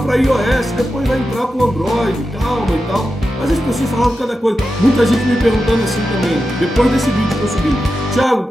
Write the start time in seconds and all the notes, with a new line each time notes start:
Already playing: G1 G3 B3
0.00 G2 D3
0.10 G3 B3 D4 G4
0.24 G1 G2 D3 G3 B3 D4 G4, kick, closed hi-hat
0.51 A#1 A#2 F3 G3 A#3 B3 D4, kick, closed hi-hat
0.55 G4
0.78 G1 G2 D3 G3 B3, snare, closed hi-hat
0.82 D4 G4
1.06 C2 C3 G3 B3 C4 D4 G4, kick, closed hi-hat
1.19 B3 D4 G4
1.23 G3
1.33 muted picked electric bass stroke, muted overdriven electric guitar stroke, closed hi-hat
1.47 G3 B3 D4 G4
1.60 G1 G2 D3 G3 B3 D4 G4, closed hi-hat
1.86 A#1 G2 A#2 D3 F3 G3 A#3 B3, snare, closed hi-hat
1.90 D4 G4
2.02 G3 B3 D4 G4
2.13 G1 G2 D3, closed hi-hat
2.28 G3 B3 D4 G4
2.40 G1 G2 D3 G3 B3 D4 G4, kick, closed hi-hat
2.67 A#1 A#2 F3 G3 A#3 B3 D4 G4, kick, closed hi-hat
2.95 G1 G2 D3 G3 B3, snare, closed hi-hat
2.99 D4 G4
3.22 C2 C3 G3 B3 C4 D4, kick, closed hi-hat
3.26 G4
3.38 G3 B3 D4 G4
3.49 F1 F2 C3 F3, kick, closed hi-hat
3.65 G3 B3 D4 G4
3.76 G1 G2 D3 G3 B3 D4, closed hi-hat
3.81 G4
4.04 kick, crash
4.59 G1 G2 D3 G3 B3 D4 G4 B4 D5, kick, crash
4.63 G4 D5
4.73 G3 B3 D4 G4
4.85 G3 B3 D4 B4, crash
5.12 G2 D3 G3 B3 D4 G4 B4, snare, crash
5.17 A5
5.40 E1 G2 D3 G3 B3 D4 B4 G5, kick, crash
5.44 G4
5.54 G1 G3 B3 D4 G4, kick
5.66 B1 G3 B3 D4 G4 B4 D5, kick, crash
5.71 B4
5.82 G3 B3 D4 G4
5.96 G3 B3 D4 G4 B4, crash
6.21 G2 D3 G3 B3 D4 G4 B4 D5 G5, snare, crash
6.25 D4 G4
6.49 G3 B3 D4 B4, crash
6.53 G4
6.62 G3 B3 D4 G4
6.76 G1 G2 D3 G3 B3 D4 G4 B4 D5 E5, kick, crash
6.88 G3 B3 D4 G4
7.04 G3 B3 D4 B4 D5, crash
7.28 G2 D3 G3 B3 D4 G4 B4 D5, snare, crash
7.56 G1 G2 D3 G3 B3 D4 G4 B4, kick, crash
7.70 D2 G3 B3 D4 G4, kick
7.84 G1 G3 B3 D4 G4 B4 D5, kick, crash
7.97 G3 B3 D4 G4
8.10 G3 B3 D4 B4 B5, crash
8.14 G4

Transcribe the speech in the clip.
para iOS, depois vai entrar para o Android, calma e tal. Mas as pessoas falaram cada coisa. Muita gente me perguntando assim também, depois desse vídeo que eu subi. Tiago,